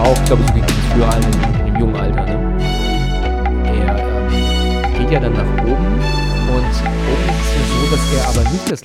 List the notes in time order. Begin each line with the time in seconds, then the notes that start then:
Already playing: F#3 C#4 C#5 E5
0.05 F#1, snare, low woodblock
0.16 closed hi-hat
0.26 closed hi-hat
0.48 E1, kick, closed hi-hat, low woodblock
0.69 F#1, snare, clap, closed hi-hat
0.90 F#1
1.11 closed hi-hat
1.22 closed hi-hat, high tom
1.33 F#1, closed hi-hat, mid tom
1.43 mid tom, low woodblock
1.54 F#1 F#3 C#4 E4 A4 E5 F#5, impact
1.66 F#4
1.75 low woodblock
1.97 E5
2.18 low woodblock
2.23 E5
2.29 B4 E5
2.60 F#5
3.24 B1 B3 B4 D#5 F#5
3.46 low woodblock
3.67 F#5
3.88 low woodblock
3.99 F#5
4.31 F#5
4.84 low woodblock
4.94 G1 G3 B3 D4 D5 G5, riser
5.03 E4
5.13 A4, low woodblock
5.37 G5
5.58 low woodblock
5.69 G5
6.01 A5
6.65 A1 A3 A4 C#5 E5 A5
6.86 low woodblock
7.06 C#5 B5
7.29 low woodblock
7.39 C#6
7.71 C#6
8.24 low woodblock
8.35 F#2 F#3 A4 E5, kick, snare, closed hi-hat, riser
8.46 low woodblock
8.67 snare, closed hi-hat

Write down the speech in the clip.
auch. Ich glaube, so ging es uns früher allen in dem, in dem jungen Alter, ne? Er ähm, geht ja dann nach oben und oben ist es ja so, dass er aber nicht das